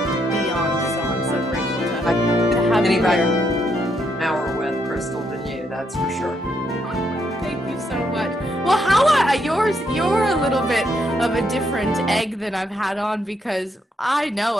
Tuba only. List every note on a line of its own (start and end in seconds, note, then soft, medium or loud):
0.05 0.46 C2 loud
0.53 0.95 G1 medium
1.04 1.44 C2 loud
1.53 1.94 C2 loud
2.03 2.45 A#1 loud
2.51 2.94 A#1 loud
3.00 3.43 B1 loud
3.49 3.92 B1 medium
3.98 4.41 C2 medium
4.47 4.90 C2 medium
4.96 5.39 C2 medium
5.44 5.81 C2 medium
5.94 6.35 F2 medium
6.43 6.84 C2 medium
6.91 7.33 F2 loud
7.42 7.82 C2 medium
7.90 8.31 F2 medium
8.40 8.81 F2 medium
8.88 9.29 F2 medium
9.37 9.78 F2 medium
9.87 10.28 E2 loud
10.35 10.77 E2 medium
10.84 11.25 E2 loud
11.34 11.75 E2 medium
11.83 12.21 F2 loud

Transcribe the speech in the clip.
beyond so i'm so grateful to to have you here Hour with Crystal than you, that's for sure. Thank you so much. Well, how are yours? You're a little bit of a different egg than I've had on because I know